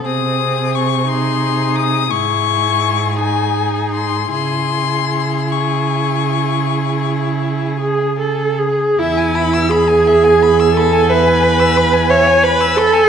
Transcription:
X:1
M:12/8
L:1/16
Q:3/8=56
K:C#m
V:1 name="Violin"
d'4 c'2 ^b4 d'2 c'6 g4 b2 | ^b6 c'12 z6 | [K:E] g24 |]
V:2 name="Violin"
G6 G6 G12 | G16- G6 z2 | [K:E] e g b e' b g e g b e' b g e g b e' b g e g b e' b g |]
V:3 name="Viola"
^B,6 D6 E6 D6 | E16- E2 G2 A2 G2 | [K:E] E4 G6 A2 B6 c2 B2 A2 |]
V:4 name="Cello" clef=bass
^B,,12 G,,12 | C,16- C,6 z2 | [K:E] E,,24 |]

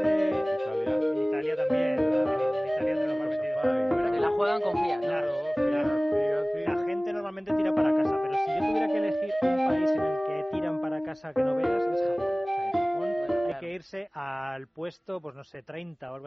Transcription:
X:1
M:7/8
L:1/16
Q:1/4=109
K:Eb
V:1 name="Pan flute"
e d c d c B c B A2 B c d2 | B c d c d e c d e6 | z4 f e a g d3 e c d | e6 z8 |
z4 g f a g d3 e f g | e6 z8 | B2 c2 d2 g2 f2 e2 d2 |]
V:2 name="Grand piano"
E2 G4 E4 z2 C2 | E2 G4 E4 z2 C2 | F2 A4 F4 z2 D2 | E2 A4 F4 z2 E2 |
E2 G4 E4 z2 C2 | E2 G4 E4 z2 C2 | F4 G4 F4 F2 |]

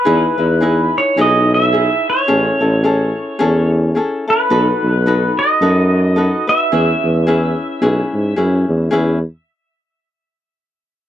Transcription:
X:1
M:4/4
L:1/8
Q:"Swing" 1/4=108
K:E
V:1 name="Pedal steel guitar"
B3 c d e2 c- | c4- c z2 B- | B3 d4 e- | e6 z2 |
z8 |]
V:2 name="Ukulele"
[DEGB] [DEB] [DEGB]2 [DEGB]2 [DEGB]2 | [CEGA] [CEA] [CEGA]2 [CEGA]2 [CEGA] [CEA] | [DFAB]2 [DFAB]2 [DFAB]2 [DFAB] [DFB] | [CEGB]2 [CEGB]2 [CEGB]2 [CEGB]2 |
[CEGB] z6 z |]
V:3 name="Tuba" clef=bass
E,, E,,3 B,,,4 | A,,, A,,,3 E,,3 z | B,,, B,,,3 F,,4 | E,, E,,3 B,,, G,, F,, E,, |
E,, z6 z |]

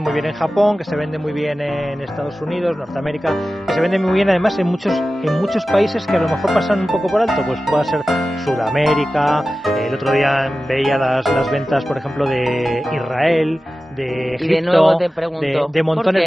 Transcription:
X:1
M:2/4
L:1/16
Q:1/4=75
K:Fmix
V:1 name="Upright piano"
[dfb]8- | [dfb]6 z2 | [GBd]2 [Bdf]4 g2 | [Bc=e]2 d e [ceg]2 e g |
[Acf]2 a g [efa]2 b a | [Acf]2 g a [fac']2 g a | [K:Ablyd] [Ace]2 [ceg]4 a2 | [A_cf] e2 g2 a b a |
[Beg]8 |]
V:2 name="Upright piano" clef=bass
[B,,,B,,]2 [F,B,D]2 [F,,F,]2 [F,B,D]2 | [B,,,B,,]2 [A,,,A,,]2 [G,,,G,,]2 [F,,,F,,]2 | [G,,B,]2 [G,B,D]2 D,,2 [G,B,D]2 | [C,=E]2 [G,B,C]2 G,,2 [_G,,,_G,,]2 |
[F,,A,]2 [E,A,C]2 C,,2 [E,A,C]2 | [F,,A,]2 [E,A,C]2 C,,2 [E,A,C]2 | [K:Ablyd] [A,,C]2 [E,A,C]2 E,,2 [E,A,C]2 | [A,,_C]2 [E,A,C]2 E,,2 [E,A,C]2 |
B,,2 [E,G,B,]2 E,,2 [E,G,B,]2 |]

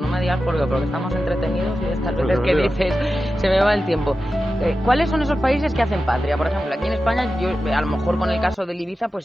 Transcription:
X:1
M:4/4
L:1/16
Q:1/4=84
K:Bm
V:1 name="Ambient pad"
[DAcb]16 | [Gea]16 | [Afc']16 |]
V:2 name="Felt piano"
z2 B4 c8- c2 | d4 f4 e6 z2 | z4 d2 c2 f6 e2 |]
V:3 name="Clean electric guitar"
B,,2 F2 D2 F2 A,2 c2 F2 c2 | A,,2 E2 D2 E2 G,2 A2 E2 G A | z2 F4 F2 A,2 A2 F2 A2 |]
V:4 name="Overdriven electric guitar"
[B,,F,A,DFc]4 [A,DFc]4 [B,,F,A,DFc]8 | [A,,D,G,DEA]4 [G,DEA]4 [A,,G,DEA]8 | [D,A,CFA]4 [A,FA]4 [A,CFA]6 [CFA]2 |]
V:5 name="Analog synth bass" clef=bass
B,,,4- B,,, z A,,,4 F,,,2 B,,,2 G,,,2 | A,,,4- A,,, z G,,,4 A,,,4 C,,2 | D,,4- D,, z C,,4 A,,,2 D,,2 D,,2 |]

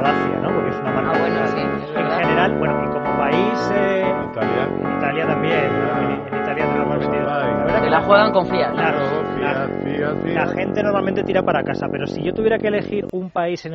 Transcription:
X:1
M:4/4
L:1/16
Q:"Swing 16ths" 1/4=110
K:F#m
V:1 name="Grand piano"
[A,CFG] z2 [A,CFG]3 [A,CFG]2 [A,CFG]3 [A,CFG] z2 [A,CFG] z | [B,DFA] z2 [B,DFA]3 [B,DFA]2 [B,DFA]3 [B,DFA] z [B,DFA] z2 | [A,CFG] z2 [A,CFG]3 [A,CFG]2 [A,CFG]3 [A,CFG] z2 [A,CFG] z | [B,DFA] z2 [B,DFA]3 [B,DFA]2 [B,DFA]3 [B,DFA] z2 [B,DFA] z |
[A,CFG]16- | [A,CFG]16 |]
V:2 name="Tuba" clef=bass
F,,,4- F,,, z G,,,2 A,,,3 C,,2 z3 | D,,4- D,, z C,,2 B,,, z B,,, D,, z C,, E,,, z | F,,,4- F,,, z G,,,2 A,,,3 C,,2 z3 | D,,4- D,, z C,,4 B,,,3 B,,,2 E,,, |
F,,,16- | F,,,16 |]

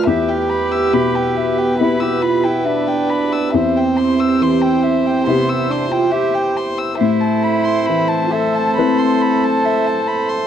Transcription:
X:1
M:4/4
L:1/16
Q:1/4=69
K:Am
V:1 name="Violin"
e g b e' b g e g b e' b g e g b e' | e g c' e' c' g e g c' e' c' g e g c' e' | e a b c' b a e a b c' b a e a b c' |]
V:2 name="Viola"
B16 | c16 | c16 |]
V:3 name="Analog synth pad"
[B,Ge]16 | [EGe]16 | [CAe]16 |]
V:4 name="Cello"
G8 E G F E D4 | C8 B,2 D F G2 z2 | E6 A8- A2 |]
V:5 name="Upright piano"
E,,4 B,,4 [B,EG]8 | E,,4 E,4 [C,EG]8 | A,,4 E,4 [CEB]8 |]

